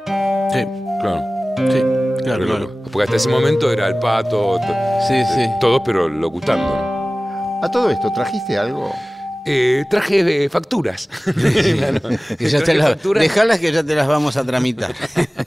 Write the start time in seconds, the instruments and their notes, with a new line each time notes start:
0.06 guzheng G3, xiao G5
0.86 xiao F5
1.36 xiao F5
1.43 xiao D#5
1.57 guzheng C3
1.61 xiao C5
3.07 guzheng A#2, xiao A#4
3.16 xiao C5
3.24 xiao A#4
3.65 xiao C5
3.85 xiao D#5
4.24 xiao D#5
4.44 xiao F5
4.62 guzheng G3, xiao G5
6.42 guzheng G3
6.47 guzheng C4
6.52 guzheng G4, xiao G5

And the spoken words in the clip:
Sí, Claro. sí, claro. Porque hasta ese momento era el pato, to- Sí, eh, sí. todos, pero locutando, ¿no? A todo esto, ¿trajiste algo? Eh, traje eh, facturas. Claro. Que ya te Traje las, facturas. dejalas que ya te las vamos a tramitar.